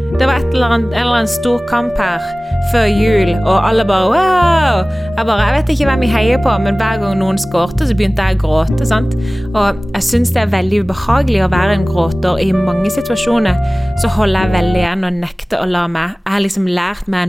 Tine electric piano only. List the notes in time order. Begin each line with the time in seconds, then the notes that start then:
0.10 D#3 A#3 F4 G4
0.15 D5
2.95 G#3 D#4 F#4 A4
3.00 A#4
3.07 C5
5.82 C#3 G#3 D#4 E4 G4
5.87 C5
5.91 F4
8.68 A#2 A#3 D4 G4
8.73 C5
11.53 D#3 A#3 F4
11.57 G4 D5
14.38 G#3 D#4 F#4
14.43 A4 A#4
14.50 C5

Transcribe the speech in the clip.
det var et eller annet, en eller annen stor kamp her før jul, og alle bare wow! Jeg bare, jeg vet ikke hvem jeg heier på, men hver gang noen skårte, så begynte jeg å gråte. sant? Og jeg syns det er veldig ubehagelig å være en gråter. I mange situasjoner så holder jeg veldig igjen og nekter å la meg Jeg har liksom lært meg